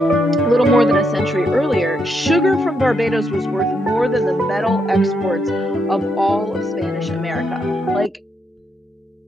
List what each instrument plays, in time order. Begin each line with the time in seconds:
Already playing: nylon-string guitar E3 E4 B4
0.10 nylon-string guitar D4, synth keys D5
0.38 nylon-string guitar D3
0.63 nylon-string guitar D3, synth keys C#5
0.91 nylon-string guitar F#4, synth keys D5
1.19 nylon-string guitar A4
1.46 nylon-string guitar F#4
1.73 nylon-string guitar A4
1.99 nylon-string guitar F#4
2.26 nylon-string guitar C#4
2.52 nylon-string guitar F#4
2.80 nylon-string guitar D3
3.06 nylon-string guitar A3
3.33 nylon-string guitar F#4
3.59 nylon-string guitar C#4, synth keys F#4
3.86 nylon-string guitar F#4, synth keys A4
4.14 nylon-string guitar C#4
4.39 nylon-string guitar F#4, synth keys B4
4.66 nylon-string guitar G3, synth keys A4
4.93 nylon-string guitar G3, synth keys G4
5.21 nylon-string guitar D4
5.47 nylon-string guitar B4
5.74 nylon-string guitar E4
6.01 nylon-string guitar B4
6.28 nylon-string guitar E4
6.55 nylon-string guitar B4
6.81 nylon-string guitar E3
7.08 nylon-string guitar E3
7.35 nylon-string guitar B3
7.62 nylon-string guitar G4
7.87 nylon-string guitar D4, synth keys F#4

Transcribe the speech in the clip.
A little more than a century earlier, sugar from Barbados was worth more than the metal exports of all of Spanish America. Like